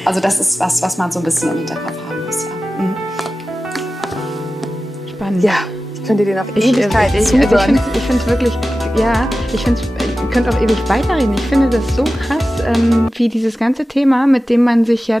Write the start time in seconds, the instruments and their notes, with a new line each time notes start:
Already playing: ambient pad B2 D4 F#4 A4, tine electric piano B3 D4 F#4 A4
1.41 tine electric piano E3 B3 D4 F#4 A4, ambient pad E3 B4, grand piano B4
1.76 grand piano D5
2.11 grand piano B4
2.28 grand piano A4
2.62 grand piano G4
2.79 grand piano A4
2.96 grand piano A4
3.48 grand piano E4
3.65 grand piano F#4
3.99 grand piano G4
4.15 tine electric piano D3 C4 E4 F#4 A4 B4, ambient pad D3 C4 E4 B4, grand piano A4
6.23 swell
6.74 clap
6.90 sub bass A1, tine electric piano C4 E4 G4 B4, ambient pad C4 G4 B5, grand piano A5, kick, closed hi-hat, crash, sub drop
7.08 grand piano G5, kick, closed hi-hat
7.26 snare, closed hi-hat
7.34 cross-stick
7.41 tine electric piano C4 E4 G4 B4, grand piano F#5, closed hi-hat
7.60 cross-stick, closed hi-hat
7.69 closed hi-hat
7.76 tine electric piano C4 E4 G4 B4, grand piano E5, kick, closed hi-hat
7.94 snare, closed hi-hat
8.03 cross-stick
8.10 sub bass D2, grand piano D5, closed hi-hat, open hi-hat
8.20 cross-stick
8.27 tine electric piano C4 E4 G4 B4, grand piano E5, kick, closed hi-hat
8.46 closed hi-hat
8.54 grand piano F#5
8.62 grand piano E5, snare, closed hi-hat
8.72 cross-stick
8.79 tine electric piano C4 E4 G4 B4, closed hi-hat
8.96 sub bass E1, grand piano D5, closed hi-hat
9.05 closed hi-hat
9.12 tine electric piano C4 E4 G4 C5, kick, closed hi-hat
9.23 cross-stick
9.30 grand piano C5, snare, closed hi-hat
9.40 kick, snare
9.48 snare, closed hi-hat, open hi-hat
9.57 cross-stick, closed hi-hat
9.64 sub bass B1, tine electric piano B3 D4 F#4 A4, ambient pad D4 F#4 A4, grand piano D5, kick, closed hi-hat
9.83 kick, closed hi-hat
9.99 grand piano D5, snare, closed hi-hat
10.09 cross-stick, closed hi-hat
10.16 tine electric piano B3 D4 F#4 A4, closed hi-hat
10.26 sub bass B1
10.33 grand piano B4, cross-stick, closed hi-hat
10.43 closed hi-hat
10.50 tine electric piano B3 D4 F#4 A4, kick, closed hi-hat
10.68 grand piano A4, snare, closed hi-hat
10.78 cross-stick
10.86 closed hi-hat, open hi-hat
10.95 cross-stick
11.01 tine electric piano B3 D4 F#4 A4, grand piano A4, kick, closed hi-hat
11.20 closed hi-hat
11.37 snare, closed hi-hat
11.46 cross-stick
11.53 tine electric piano B3 D4 F#4 A4, closed hi-hat
11.72 closed hi-hat
11.80 closed hi-hat
11.88 sub bass D2, kick, closed hi-hat
11.98 cross-stick
12.06 snare, closed hi-hat
12.14 kick, snare
12.23 snare, closed hi-hat, open hi-hat
12.32 cross-stick, closed hi-hat
12.38 sub bass E2, tine electric piano B3 D4 F#4 A4, grand piano E5, kick, closed hi-hat
12.57 kick, closed hi-hat
12.75 snare, closed hi-hat
12.83 cross-stick, closed hi-hat
12.91 tine electric piano B3 D4 F#4 A4, closed hi-hat